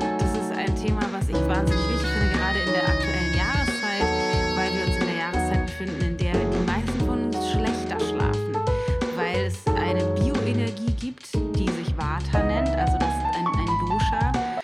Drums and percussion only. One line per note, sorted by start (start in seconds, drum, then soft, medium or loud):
0.01 closed hi-hat medium
0.21 kick loud
0.21 closed hi-hat medium
0.34 closed hi-hat medium
0.54 closed hi-hat soft
0.67 kick medium
0.67 closed hi-hat medium
0.88 kick medium
0.88 closed hi-hat medium
1.01 snare loud
1.01 closed hi-hat medium
1.21 kick medium
1.35 closed hi-hat medium
1.54 closed hi-hat medium
1.67 kick loud
1.67 closed hi-hat loud
2.00 closed hi-hat medium
2.21 kick medium
2.21 closed hi-hat soft
2.34 snare loud
2.34 closed hi-hat medium
2.54 closed hi-hat soft
2.67 closed hi-hat medium
2.87 kick loud
2.87 closed hi-hat medium
3.00 closed hi-hat medium
3.21 closed hi-hat soft
3.34 kick medium
3.34 closed hi-hat medium
3.54 kick medium
3.54 closed hi-hat medium
3.67 snare loud
3.67 closed hi-hat medium
4.01 closed hi-hat medium
4.20 closed hi-hat medium
4.33 kick loud
4.33 closed hi-hat loud
4.66 closed hi-hat medium
4.87 kick medium
4.87 closed hi-hat soft
5.01 snare loud
5.01 closed hi-hat medium
5.21 closed hi-hat soft
5.34 closed hi-hat medium
5.54 kick loud
5.54 closed hi-hat medium
5.68 closed hi-hat medium
5.87 snare soft
5.87 closed hi-hat soft
6.00 kick medium
6.00 closed hi-hat medium
6.21 kick medium
6.21 closed hi-hat medium
6.34 snare soft
6.34 closed hi-hat medium
6.53 snare medium
6.53 closed hi-hat soft
6.68 snare medium
6.68 closed hi-hat medium
6.87 snare medium
6.87 closed hi-hat medium
7.00 kick loud
7.00 closed hi-hat loud
7.33 closed hi-hat medium
7.54 kick medium
7.54 closed hi-hat soft
7.67 snare loud
7.67 closed hi-hat medium
7.86 closed hi-hat soft
7.99 closed hi-hat medium
8.20 kick loud
8.20 closed hi-hat medium
8.34 closed hi-hat medium
8.54 closed hi-hat soft
8.67 kick medium
8.67 closed hi-hat medium
8.88 kick medium
8.88 closed hi-hat medium
9.01 snare loud
9.01 closed hi-hat medium
9.34 closed hi-hat medium
9.54 closed hi-hat medium
9.67 kick loud
9.67 closed hi-hat loud
10.00 closed hi-hat medium
10.21 kick loud
10.21 closed hi-hat soft
10.34 snare loud
10.34 closed hi-hat medium
10.54 closed hi-hat soft
10.67 closed hi-hat medium
10.87 kick loud
10.87 closed hi-hat medium
11.01 closed hi-hat medium
11.21 closed hi-hat soft
11.33 kick medium
11.33 closed hi-hat medium
11.54 kick loud
11.54 closed hi-hat soft
11.67 snare loud
11.67 closed hi-hat medium
11.88 kick medium
12.01 closed hi-hat medium
12.20 closed hi-hat medium
12.33 kick loud
12.33 closed hi-hat loud
12.66 closed hi-hat medium
12.87 kick medium
12.87 closed hi-hat soft
13.00 snare loud
13.00 closed hi-hat medium
13.20 closed hi-hat soft
13.33 closed hi-hat medium
13.54 kick loud
13.54 closed hi-hat medium
13.67 closed hi-hat medium
13.87 closed hi-hat soft
14.00 kick medium
14.00 closed hi-hat medium
14.21 kick loud
14.21 closed hi-hat medium
14.34 snare loud
14.34 closed hi-hat medium